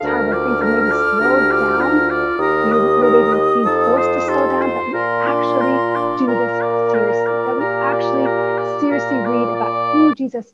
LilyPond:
<<
  \new Staff \with { instrumentName = "Flute" } { \time 4/4 \key bes \major \tempo 4 = 46 f'''2 ees'''4. c'''8 | c'''4 bes''2~ bes''8 r8 | }
  \new Staff \with { instrumentName = "Oboe" } { \time 4/4 \key bes \major bes'16 d''16 bes'16 d''16 bes'16 d''16 bes'16 d''16 bes'16 ees''16 bes'16 ees''16 a'16 c''16 a'16 c''16 | bes'16 d''16 bes'16 d''16 bes'16 d''16 bes'16 d''16 bes'16 d''16 bes'16 d''16 bes'16 d''16 d''8 | }
  \new Staff \with { instrumentName = "French horn" } { \time 4/4 \key bes \major bes'8 a'8 g'8 f'8 g'4 a'8 g'8 | f'2.~ f'8 r8 | }
  \new Staff \with { instrumentName = "Clarinet" } { \time 4/4 \key bes \major d'16 f'16 d'16 f'16 d'16 f'16 d'16 f'16 ees'16 g'16 ees'16 g'16 ees'16 f'16 ees'16 f'16 | f'16 d'16 f'16 d'16 bes'4 g'4 f'4 | }
  \new Staff \with { instrumentName = "Bassoon" } { \clef bass \time 4/4 \key bes \major d,4 d,4 ees,4 f,4 | bes,4 bes,4 bes,4 bes,4 | }
>>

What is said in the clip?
time where things have maybe slowed down, we, we're maybe being forced to slow down, that we actually do this seriously, that we actually seriously read about who Jesus